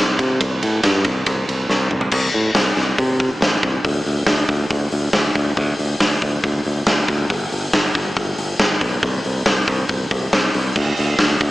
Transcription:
Already playing: C2
0.19 C3, kick, ride
0.41 C2, kick, ride
0.63 A2, ride
0.83 G2, snare, ride
1.04 C2, kick, ride
1.26 C2, kick, ride
1.49 C2, ride
1.70 C2, snare
1.91 C2, mid tom
2.01 floor tom
2.11 C2, kick, crash
2.34 A2
2.55 C2, snare, open hi-hat
2.77 C2
2.98 C3, kick, open hi-hat
3.20 kick
3.41 A1, snare, open hi-hat
3.63 C2, kick
3.85 D2, kick, open hi-hat
4.06 D2, open hi-hat
4.26 D2, snare, open hi-hat
4.48 D2, kick, open hi-hat
4.70 D2, kick, open hi-hat
4.92 D2, open hi-hat
5.13 D2, snare, open hi-hat
5.35 D2, kick, open hi-hat
5.57 D2, kick, open hi-hat
5.79 D2, open hi-hat
6.00 D2, snare, open hi-hat
6.22 D2, kick, open hi-hat
6.44 D2, kick, open hi-hat
6.65 D2, open hi-hat
6.87 D2, snare, open hi-hat
7.08 D2, kick, open hi-hat
7.30 G1, kick, open hi-hat
7.52 G1, open hi-hat
7.73 G1, snare, open hi-hat
7.95 G1, kick, open hi-hat
8.17 G1, kick, open hi-hat
8.38 G1, open hi-hat
8.59 G1, snare, open hi-hat
8.81 B1, kick, open hi-hat
9.03 C2, kick, open hi-hat
9.24 C2, open hi-hat
9.46 C2, snare, open hi-hat
9.68 C2, kick, open hi-hat
9.89 C2, kick, open hi-hat
10.11 C2, kick, open hi-hat
10.33 C2, snare, open hi-hat
10.54 C2, open hi-hat
10.76 D2, kick, crash
10.97 D2, open hi-hat
11.19 D2, snare, open hi-hat
11.40 D2, kick, open hi-hat

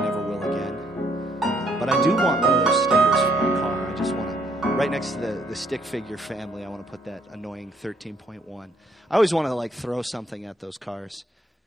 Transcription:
Already playing: C#1 C#2 G#4 D#5
0.42 F3 G#3 C#4 F4 G#4 C#5
0.95 F3 G#3 C#4
1.42 C#1 C#2 A#4 A#5
1.67 G#4 G#5
1.91 F3 B3 C#4 C#5 C#6
2.18 F5 F6
2.42 F3 B3 C#4 D#5 D#6
2.66 C#5 C#6
2.91 C#1 C#2 D#5 D#6
3.12 C#5 C#6
3.40 F#3 A3 C#4
3.99 F#3 A3 C#4
4.63 C#2 G#2 F3 G#3 C#4 F4 C#6

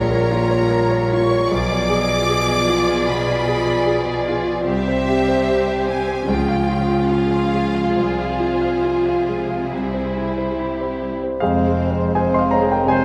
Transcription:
Already playing: A#1 A#2 G3 F4 A#4 C#5 A#5
0.11 A#4
0.31 F4
0.51 C#5
0.71 A#4
0.91 C#5
1.12 F4 C#6
1.31 C#5
1.51 B1 B2 F3 F4 G#4 D5 D6
1.71 D5
1.90 G#4
2.09 D5
2.29 G#4
2.49 D5
2.69 F4
2.88 D5
3.08 B2 B5
3.28 D5
3.48 G#4
3.67 D5
3.86 G#4
4.06 D5
4.28 F4
4.47 D5
4.67 C2 C3 G3 C4 G4 C5 E5
4.88 C5
5.08 G4
5.28 C5
5.49 G4
5.67 C5
5.88 C4 G#5
6.08 C5
6.27 C#2 C#3 F3 F4 G#4 G5
6.49 F5
6.68 F4
6.89 F5
7.07 F4 F5
7.31 F5
7.53 G#3
7.75 F5
7.96 C2 C3 C5
8.19 F5
8.39 F4
8.61 F5
8.84 F4
9.06 F5
9.28 G#3
9.50 F5
9.72 C2 G3 C4 E4
9.94 C5
10.16 E4
10.38 C5
10.58 E4 G4
10.81 C5
11.02 G3
11.23 C5
11.39 F1 F2 G#3 C4 G#4 C5 F5
11.66 G#3
11.91 C5
12.13 G#3 C4 G#4 C5 G#5
12.34 D#5 C6
12.39 F5
12.51 C#5 A#5
12.62 G#4
12.71 A#4 G5
12.85 C3 G#3 C4 C5 G#5
12.89 C5

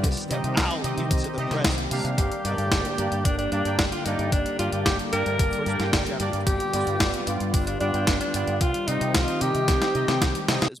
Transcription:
Already playing: G3
0.04 C2 D#3 C4 G4, kick, closed hi-hat
0.17 closed hi-hat
0.30 C3 C4 D#4 G4 D#5, closed hi-hat
0.44 C3, closed hi-hat
0.57 C2, kick, snare, closed hi-hat
0.71 closed hi-hat
0.84 C3 C4 D#4 G4 D#5, closed hi-hat
0.98 C3, closed hi-hat
1.11 C2, kick, closed hi-hat
1.24 closed hi-hat
1.38 C3 C4 D#4 G4 D#5, closed hi-hat
1.51 C3, snare, closed hi-hat
1.64 C2, kick, snare, closed hi-hat
1.78 closed hi-hat
1.91 C3 A#3 D4 G4 F5, closed hi-hat
2.04 C3, closed hi-hat
2.18 G1 D3 G3 A#3 G4, kick, closed hi-hat
2.32 closed hi-hat
2.45 G2 A#3 D4 G4 D5, closed hi-hat
2.58 G2, closed hi-hat
2.72 G1, kick, snare, closed hi-hat
2.85 closed hi-hat
2.98 G2 A#3 D4 G4 D5, closed hi-hat
3.12 G2, closed hi-hat
3.25 G1 D4, kick, closed hi-hat
3.38 D4, closed hi-hat
3.52 G2 A#3 D4 G4 D5, closed hi-hat
3.65 G2 A#3 D4 G4 G5, closed hi-hat
3.78 G1 D4, kick, snare, closed hi-hat
3.92 F4, closed hi-hat
4.05 G2 A#3 D4 D#4 G4 D5, closed hi-hat
4.19 G2, closed hi-hat
4.32 G1 D4, kick, closed hi-hat
4.46 closed hi-hat
4.59 G2 A#3 D4 F4 G4 D5, closed hi-hat
4.72 G2, closed hi-hat
4.86 G1 G4, kick, snare, closed hi-hat
4.99 closed hi-hat
5.12 G2 A#3 D4 G4 A#4 D5, closed hi-hat
5.26 G2, closed hi-hat
5.39 G1, kick, closed hi-hat
5.53 closed hi-hat
5.66 G2 A#3 D4 G4 D5, closed hi-hat
5.80 G2 A#3 D4 G4 G5, snare, closed hi-hat
5.93 G1, kick, snare, closed hi-hat
6.06 closed hi-hat
6.20 G2 A#3 D4 G4 D5, closed hi-hat
6.33 G2, closed hi-hat
6.47 G1 B3 F4 G4, kick, closed hi-hat
6.60 closed hi-hat
6.73 G2 B3 F4 G4 D5, closed hi-hat
6.87 G2, closed hi-hat
7.00 G1, kick, snare, closed hi-hat
7.14 closed hi-hat
7.27 G2 B3 F4 G4 D5, closed hi-hat
7.40 G2, closed hi-hat
7.54 G1 D4, kick, closed hi-hat
7.67 D4, closed hi-hat
7.80 G2 B3 D4 F4 G4 D5, closed hi-hat
7.94 G2 B3 F4 G4 G5, closed hi-hat
8.07 G1, kick, snare, closed hi-hat
8.21 D4, closed hi-hat
8.34 G2 B3 F4 G4 D5, closed hi-hat
8.47 G2, closed hi-hat
8.61 C2 D#3 C4 F4 G4, kick, closed hi-hat
8.74 closed hi-hat
8.88 C3 C4 D#4 G4 D#5, closed hi-hat
9.01 C3, closed hi-hat
9.14 C2 F4, kick, snare, closed hi-hat
9.28 closed hi-hat
9.41 C3 C4 D#4 G4 D#5, closed hi-hat
9.55 C3, closed hi-hat
9.68 C2, kick, snare, closed hi-hat
9.82 snare, closed hi-hat
9.95 C3 C4 D#4 G4 D#5, closed hi-hat
10.08 C3 C4 D#4 G4 G5, snare, closed hi-hat
10.22 C2, kick, snare, closed hi-hat
10.35 closed hi-hat
10.48 C3 C4 D#4 G4 D#5, snare, closed hi-hat
10.62 C3, snare, closed hi-hat

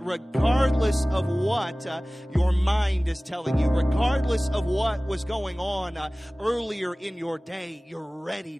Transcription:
Already playing: A#2 A#3 D#4 G#4 C5
0.34 C2 C3 A#3 D4
0.40 D#4 C5
1.17 G2
2.35 C2
3.46 C3
3.50 C2 A#3
3.54 D4
3.59 D#4 C5

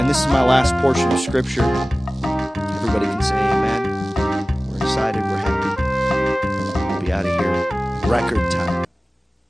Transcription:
0.00 C2 F4, cowbell, low conga, long guiro
0.15 D#4, high conga
0.30 C2 C4 F4 G#4, bombo low, bombo rim, cowbell, high conga, short guiro
0.48 short guiro
0.63 F2, bombo low, cowbell, long guiro
0.95 C4 F4 G#4, bombo rim, cowbell, high conga, short guiro
1.11 high timbale, short guiro
1.27 C2, cowbell, low conga, long guiro
1.59 C2 C4 F4 G#4, bombo low, bombo rim, cowbell, high conga, low conga, low timbale, short guiro
1.75 low timbale, short guiro
1.91 C2, bombo low, high timbale, long guiro
2.08 bombo rim
2.22 C4 D#4 G4, bombo rim, high conga, high timbale, short guiro
2.39 high timbale, short guiro
2.55 G2 D#4, low conga, high timbale, long guiro
2.73 high conga
2.86 G2 C4 D#4 F4 G4, bombo low, bombo rim, high conga, high timbale, short guiro
3.03 high timbale, short guiro
3.19 C2 G4, bombo low, low conga, high timbale, long guiro
3.51 C4 D#4 G4, bombo rim, high conga, high timbale, short guiro
3.68 high timbale, short guiro
3.84 G2, low conga, high timbale, long guiro
4.01 high conga
4.16 G2 C4 D#4 G4, bombo low, bombo rim, high conga, low conga, high timbale, low timbale, short guiro
4.32 high timbale, short guiro
4.48 C2, bombo low, high timbale, long guiro
4.80 C4 D#4 G4, bombo rim, high conga, high timbale, short guiro
4.97 high timbale, short guiro
5.13 G2 G4, low conga, high timbale, long guiro
5.44 G2 C4 D#4 G4 A#4, bombo low, bombo rim, high conga, high timbale, short guiro
5.62 high timbale, short guiro
5.77 C2 C5, bombo low, high timbale, long guiro
6.09 C4 D#4 G4, bombo rim, high conga, high timbale, short guiro
6.26 high timbale, short guiro
6.42 G2, low conga, high timbale, long guiro
6.59 high conga, high timbale
6.69 high timbale
6.74 G2 C4 D#4 G4, bombo low, bombo rim, high conga, short guiro
6.79 low timbale
6.89 low timbale, short guiro
7.06 F2, bombo low, high timbale, long guiro
7.24 D5
7.38 C4 F4 G#4 C5, bombo rim, high conga, high timbale, short guiro
7.54 high timbale, short guiro
7.70 C2 G#4, low conga, high timbale, long guiro
8.03 C2 C4 F4 G#4, bombo low, bombo rim, high conga, high timbale, low timbale, short guiro
8.19 A#4, high timbale, short guiro
8.35 F2 C5, bombo low, low conga, high timbale, long guiro
8.67 C4 F4 G4 C5, bombo rim, high conga, high timbale, short guiro

